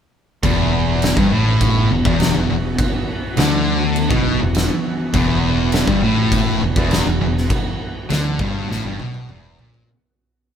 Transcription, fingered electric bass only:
0.43 E1
1.17 G1
1.32 A1
1.90 E1
2.05 E1
2.36 E1
2.49 E1
3.38 D2
4.11 B1
4.41 E1
5.14 E1
5.87 G1
6.02 A1
6.61 E1
6.76 E1
7.06 E1
7.21 E1
8.11 D2
8.40 G1
8.70 A1
8.84 G1
8.99 B1
9.29 E1
9.58 A#1

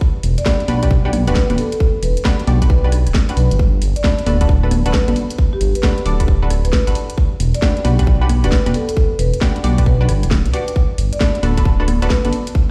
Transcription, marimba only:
0.38 D5
1.28 B4
1.36 B4
1.58 A4
1.72 A4
2.03 B4
2.70 B4
3.37 B4
3.96 D5
4.86 B4
4.94 B4
5.53 G4
5.75 B4
5.83 B4
6.65 B4
6.73 B4
7.55 D5
8.44 B4
8.52 B4
8.74 A4
8.89 A4
9.19 B4
9.86 B4
10.53 B4
11.13 D5
12.02 B4
12.10 B4

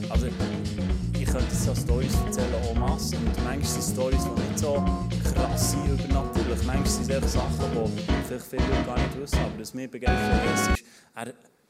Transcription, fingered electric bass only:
0.15 D#2
0.40 G#2
0.78 F#2
1.02 A#1
1.53 A#1
1.89 D#2
2.14 G#1
2.38 C#2
2.76 B1
3.02 D#2
3.52 D#2
3.88 G#2
4.13 D#2
4.37 G#2
4.75 F#2
5.01 A#1
5.50 A#1
5.86 A#1
6.11 G#1
6.36 C#2
6.74 B1
6.98 D#2
7.48 D#2
7.84 G#2
8.10 D#2
8.59 D#2
8.72 D#2
8.97 D#2
9.33 D#2
10.08 G#2
10.45 G#2

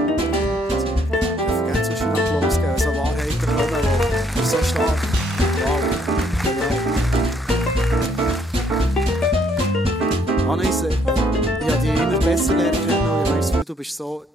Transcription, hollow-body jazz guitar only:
0.08 D#4
0.18 E4
0.33 G4
1.13 A4
1.39 G4
1.75 A4
2.17 A4
2.43 G4
2.81 A4
3.59 A#4
3.74 A4
3.86 G#4
4.00 A#4
4.12 A4
4.53 B4
4.80 A4
5.42 G4
5.57 A4
5.68 G4
6.46 G4
6.61 A4
6.71 G4
7.50 A#4
7.66 C5
7.77 A#4
8.96 G4
9.08 A#4
9.22 D5
9.34 D#5
9.49 D5
9.60 C5
9.75 A#4
9.87 A4
11.08 C5
11.18 B4
11.35 G#4
11.47 A4
11.61 A#4
11.72 C5
11.86 A4
11.99 A#4
12.13 G4
12.23 E4
12.39 C4
12.51 D4
12.65 D#4
12.76 E4
12.91 G4

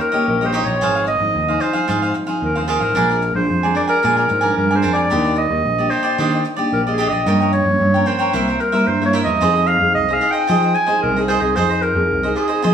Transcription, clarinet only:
0.01 A#4
0.28 A#4
0.46 C5
0.64 C#5
1.08 D#5
1.61 C5
2.44 A#4
2.69 A#4
3.36 C5
3.76 D5
3.89 A#4
4.57 A#4
4.76 C5
4.93 D5
5.38 D#5
5.90 C5
6.73 A#4
6.91 G#4
7.09 D#5
7.53 C#5
8.06 C5
8.61 A#4
8.87 C5
9.06 C#5
9.24 D#5
9.67 F5
9.95 D#5
10.13 F5
10.31 G5
10.75 G#5
11.02 A#4
11.28 C5
11.41 G#4
11.56 C5
11.82 A#4
12.36 G#4

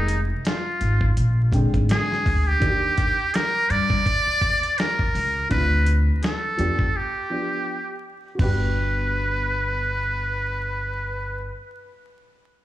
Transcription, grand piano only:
Already playing: D#3 G#3 A#3 G4
1.52 D3 G#3 C4 G5
2.60 D#3 A#3 D4 F#4
2.69 G4
5.50 C4 D4 E4
5.58 F4
6.57 F3 B3 D4 G4
7.30 F3 B3 D4 G4
8.35 B3 F#4
8.41 D4 G4

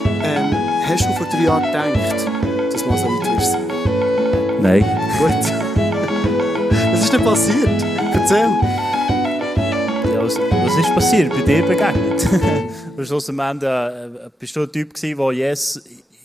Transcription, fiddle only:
0.05 E5
0.21 E5
0.37 F#5
0.52 G#5
1.01 F#5
1.17 A5
1.32 G#5
1.48 F#5
1.62 E5
1.79 D5
1.95 E5
2.11 D5
2.27 C#5
2.42 B4
2.75 B4
2.90 F#5
3.07 B5
3.22 G#5
3.38 F#5
3.70 C#5
3.86 B4
4.81 F#5
4.97 A5
5.13 G#5
5.30 F#5
5.45 E5
5.61 C#5
5.77 E5
5.93 D5
6.09 C#5
6.26 B4
6.41 C#5
6.56 B4
6.72 E5
7.03 C#5
7.19 E5
7.36 D5
7.67 E5
7.83 E5
7.98 F#5
8.15 G#5
8.62 F#5
8.93 G#5
9.09 F#5
9.25 E5
9.41 D5
9.57 E5
9.72 D5
9.88 C#5
10.04 B4
10.25 B4
10.36 B4
10.51 F#5
10.68 B5
10.84 G#5
10.99 F#5
11.31 C#5
11.46 B4
12.42 A4

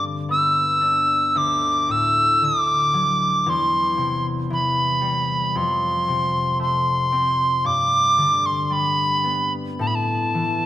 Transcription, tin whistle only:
0.31 E6
1.29 E6
1.37 D6
1.91 E6
2.45 D6
3.50 C6
4.53 B5
5.57 C6
6.62 C6
7.66 D6
8.46 C6
8.65 C6
8.73 B5
9.81 A5
9.87 B5
9.95 A5

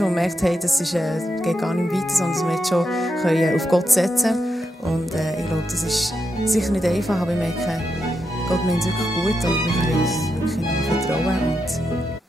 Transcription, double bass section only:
4.86 E1
5.12 F#1
5.36 G#1
5.86 A1
6.11 B1
6.35 A1
6.59 C#2
6.83 G#1
7.31 G#1
7.80 E1
8.27 B1
8.74 A1
9.22 A#1
9.70 B1
10.17 F#1
10.65 C#2
11.14 B1
11.65 E1

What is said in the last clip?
wo man merkt, hey, das ist, äh, geht gar nicht weiter, sondern dass wir jetzt schon können, auf Gott setzen können. Und äh, ich glaube, das ist sicher nicht einfach, aber ich merke, Gott meint es wirklich gut und wir können ähm, wirklich nur vertrauen. Und